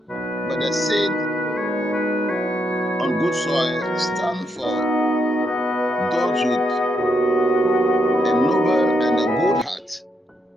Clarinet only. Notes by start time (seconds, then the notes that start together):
0.10 D#4
1.58 D#4
2.30 E4
3.04 F#4
3.84 F#4
4.64 D#4
5.46 B4
6.24 G#4
6.98 F#4
8.12 E4
8.49 D#4
9.25 E4